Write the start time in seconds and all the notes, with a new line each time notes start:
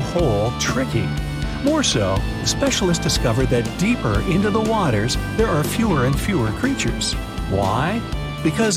Already playing: A2 E3 G3 A3 C4 E4 G4 E5
0.18 D2 D3 A3 D4 D5, kick, open hi-hat
0.43 D2 A3, snare
0.66 D2 D3 A3 F#4 E5, snare, open hi-hat
0.92 D2 A3 C4 F#5
1.17 D2 A3 F#4 F#5, kick, open hi-hat
1.41 D2 D3 A3 C4 D4, kick
1.66 D2 D3 A3 C4 D4, snare, open hi-hat
1.91 G1 D3 C4 F#5
2.16 A1 A2 E3 A3 A5, kick, open hi-hat
2.40 A1 E3 A3, snare
2.65 A1 E3 G3 G4 G5, snare, open hi-hat
2.90 A1 G3 C4 G5
3.04 snare
3.15 A1 A3 E4 G4 A5, kick, open hi-hat
3.39 A1 A2 E3 G3 A3 C4 G5, kick
3.63 A1 A2 E3 G3 A3 C4 F5, snare, open hi-hat
3.90 E3 C4 E5
4.13 G1 G2 D3 F3 G3 D5, kick, open hi-hat
4.39 G1 D3 B3 D5
4.65 G1 D3 G3 G4 G5, snare, open hi-hat
4.89 G1 F3 B3 D4
5.13 G1 B3 F4 G4, kick, open hi-hat
5.38 G1 G2 D3 F3 G3 B3, kick
5.63 G1 G2 D3 G3 B3, snare, open hi-hat
5.88 G1 D3 B3 D4 D5
6.13 A1 A2 E3 E5, kick, open hi-hat
6.37 A1 G3 G4, open hi-hat
6.62 A2 E3 C4 G5, snare, open hi-hat
6.87 E3 G3 G5, kick, open hi-hat
7.12 A1 C4 G4 E5, kick, open hi-hat
7.37 E2 E3 A3 C4, kick, open hi-hat
7.62 A1 G3 G4, snare, open hi-hat
7.87 A1 G3 C4 E4 E5, open hi-hat
8.12 D2 D3 A3 D5, kick, open hi-hat
8.37 D2 A3 F#4, open hi-hat
8.62 D3 C4, snare, open hi-hat